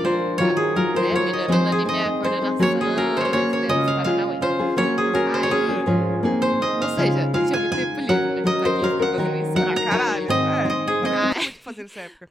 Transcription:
Already playing: F3 G#4 A#4 D5 F5
0.04 G#3 D4 F4 A#4 C5
0.38 D#3 F#3 D#4 F4 A#4 C#5
0.57 G#4
0.76 F#3 D#4 F4 A#4
0.95 D#4 F4 A#4 C5
1.10 F#3 D#4 F4 A#4
1.16 C#5
1.33 D#5
1.48 F3 G#3 C4 D#4 G#4
1.52 C5
1.72 G#4
1.85 G#3 C4 D#4 G#4 D#5
2.05 C4 D#4 G#4
2.23 G#3 C4 D#4 G#4 C5
2.41 C4 D#4 G#4
2.59 F#3 A#3 C#4 F#4 G#4 C#5
2.81 G#4
2.96 A#3 C#4 F#4 G#4 A#4
3.17 C5 C#5
3.25 C5
3.32 A#3 C#4 F#4 G#4 C#5
3.53 C#5
3.68 C#3 G#3 C#4 F4 G#4 D#5
3.88 F5
4.04 G#3 C#4 F4 G#4 F5
4.41 G#3 C#4 F4 G#4 C5
4.59 C#4 F4 G#4
4.76 F#3 A#3 C#4 F#4 G#4 C#5
4.98 G#4
5.13 A#3 C#4 F#4 G#4 A#4
5.34 C5
5.43 C#5
5.50 A#3 C#4 F#4 G#4
5.69 C#4 F#4 G#4
5.86 G#2 F3 G#3 C#4 F4 G#4
6.23 A#3 C4 D#4 G#4
6.42 C5
6.60 A#3 C4 D#4 G#4 D#5
6.82 F5
6.97 C#3 G#3 D#4 F4 G#4
7.33 G#3 D#4 F4 G#4 F5
7.53 D#4 F4 G#4 G#5
7.71 G#3 D#4 F4 G#4 G#5
8.09 F#3 C#4 F#4 A#4 F#5
8.44 F#3 C#4 F#4 A#4 D#5
8.65 C#4 F#4 A#4 C5
8.82 F#3 C#4 F#4 A#4 F5
8.99 C#4 F#4 A#4 F#5
9.17 D#3 F#3 D#4 F#4 A#4
9.55 F#3 D#4 F#4 A#4 F#5
9.76 A#5
9.90 F#3 D#4 F#4 A#4 C#5
10.28 G#2 D#3 G#3 C4 D#4 C5 D#5
10.64 G#3 C4 D#4 C5
10.70 D#5
10.88 G#4
11.03 G#3 C4 D#4 C5 D#5
11.23 G#3 C4 D#4 C5

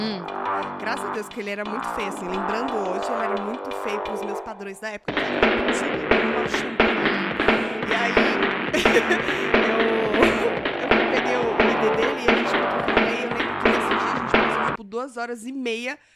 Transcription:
Already playing: G1
0.11 closed hi-hat
0.28 closed hi-hat
0.45 G2, closed hi-hat
0.63 G1, closed hi-hat
0.80 closed hi-hat
0.97 closed hi-hat
1.14 closed hi-hat
1.31 closed hi-hat
1.48 closed hi-hat
1.65 A#1, closed hi-hat
1.83 closed hi-hat
2.00 closed hi-hat
2.17 closed hi-hat
2.34 G1, closed hi-hat
2.51 closed hi-hat
2.68 G1, closed hi-hat
2.85 closed hi-hat
3.03 closed hi-hat
3.20 G2, closed hi-hat
3.37 G1, closed hi-hat
3.54 closed hi-hat
3.71 closed hi-hat
3.88 G1, closed hi-hat
4.05 G1, closed hi-hat
4.23 closed hi-hat
5.08 G1, kick, closed hi-hat, crash
5.17 snare
5.25 G1, closed hi-hat
5.43 snare, closed hi-hat
5.51 snare
5.60 closed hi-hat
5.68 snare
5.77 closed hi-hat
5.94 kick, closed hi-hat
6.11 D2, snare, closed hi-hat
6.20 snare
6.28 closed hi-hat
6.45 kick, closed hi-hat
6.54 snare
6.63 closed hi-hat
6.80 snare, closed hi-hat
6.88 snare
6.97 G1, open hi-hat
7.05 snare
7.14 closed hi-hat
7.31 kick, closed hi-hat
7.40 snare
7.48 snare, closed hi-hat
7.57 kick
7.65 closed hi-hat
7.83 G1, kick, closed hi-hat
7.91 snare
8.00 G1, closed hi-hat
8.17 snare, closed hi-hat
8.25 snare
8.34 closed hi-hat
8.43 snare
8.51 closed hi-hat
8.68 kick, closed hi-hat
8.85 D2, snare, closed hi-hat
8.94 snare
9.03 closed hi-hat
9.20 kick, closed hi-hat
9.28 snare
9.37 G1, closed hi-hat
9.54 snare, closed hi-hat
9.63 snare
9.71 open hi-hat
9.80 snare
9.88 closed hi-hat
9.97 F#1
10.05 kick, closed hi-hat
10.14 snare
10.23 A#1, snare, closed hi-hat
10.31 kick
10.40 closed hi-hat
10.57 G1, kick, closed hi-hat
10.65 snare
10.74 G1, closed hi-hat
10.91 snare, closed hi-hat
11.00 snare
11.08 closed hi-hat
11.17 snare
11.25 closed hi-hat
11.34 F#1
11.42 kick, closed hi-hat
11.60 D2, snare, closed hi-hat
11.68 snare
11.77 closed hi-hat
11.94 kick, closed hi-hat
12.03 snare
12.11 closed hi-hat
12.28 snare, closed hi-hat
12.37 snare
12.45 G1, open hi-hat
12.54 snare
12.63 closed hi-hat
12.80 kick, closed hi-hat
12.88 snare
12.97 snare, closed hi-hat
13.05 kick
13.14 closed hi-hat
13.31 G1, kick, closed hi-hat
13.40 snare
13.48 G1, closed hi-hat
13.65 snare, closed hi-hat
13.74 snare
13.83 closed hi-hat
13.91 snare
14.00 closed hi-hat
14.08 F#1
14.17 kick, closed hi-hat
14.34 D2, snare, closed hi-hat
14.43 snare
14.51 closed hi-hat
14.68 kick, closed hi-hat

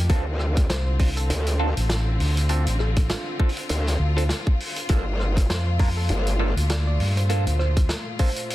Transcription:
0.09 D2 D3 C4 D4 F4 A4, kick, closed hi-hat
0.39 cross-stick
0.57 kick, cross-stick, closed hi-hat
0.69 C2 C5, snare, closed hi-hat
0.87 C5
0.99 C4 D4 F4 C5, kick, open hi-hat
1.17 A4, closed hi-hat
1.30 D2, closed hi-hat
1.47 closed hi-hat
1.59 C4 D4 F4 A4
1.77 A1, closed hi-hat
1.89 snare, closed hi-hat
2.19 D2, open hi-hat
2.37 closed hi-hat
2.49 C4 D4 F4 A4, closed hi-hat
2.67 A1, closed hi-hat
2.79 A4, cross-stick
2.96 kick, cross-stick, closed hi-hat
3.09 F4, snare, closed hi-hat
3.39 C4 D4 F4 A4, kick
3.49 open hi-hat
3.57 closed hi-hat
3.69 D2, closed hi-hat
3.86 snare, closed hi-hat
3.99 D2
4.17 C4 D4 F4 A4, closed hi-hat
4.29 snare, closed hi-hat
4.47 kick
4.60 open hi-hat
4.76 closed hi-hat
4.89 G1 A#2 A3 A#3 D4 F4 A4, kick, closed hi-hat
5.20 cross-stick
5.37 kick, cross-stick, closed hi-hat
5.49 F2 C5, snare, closed hi-hat
5.67 C5
5.79 A#3 D4 F4 A#4, kick, open hi-hat
5.97 A4
6.09 G1, closed hi-hat
6.27 closed hi-hat
6.39 A#3 D4 F4 A4
6.56 D2, closed hi-hat
6.70 D5, snare, closed hi-hat
6.87 D5
6.99 G2, open hi-hat
7.17 C5, closed hi-hat
7.29 A#3 D4 F4 A4, closed hi-hat
7.46 D2, closed hi-hat
7.59 C5, cross-stick
7.77 kick, cross-stick, closed hi-hat
7.89 snare, closed hi-hat
8.19 A#3 D4 F4 A4 C5, kick, open hi-hat
8.36 closed hi-hat
8.50 closed hi-hat

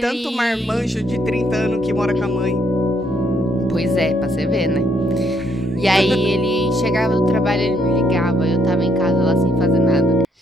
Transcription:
0.56 B1
0.99 F#3 D4 F#4 B4
1.82 B1
2.22 F#3 D4 F#4 B4
3.02 B1 G3 C#4 E4 C#5
3.43 G3 C#4 E4 C#5
4.22 B1
4.60 G3 C#4 E4 C#5
5.40 B1
5.77 F#3 D4 F#4 B4
6.59 B1
6.97 F#3 D4 F#4 B4
7.77 B1 F#3 C#4 E4 A#4
8.19 F#3 C#4 E4 A#4
9.04 B1
9.48 F#3 C#4 E4 A#4

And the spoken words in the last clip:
tanto marmanjo de 30 anos que mora com a mãe. Pois é, pra você ver, né? E aí ele chegava do trabalho, ele me ligava, eu tava em casa lá sem fazer nada.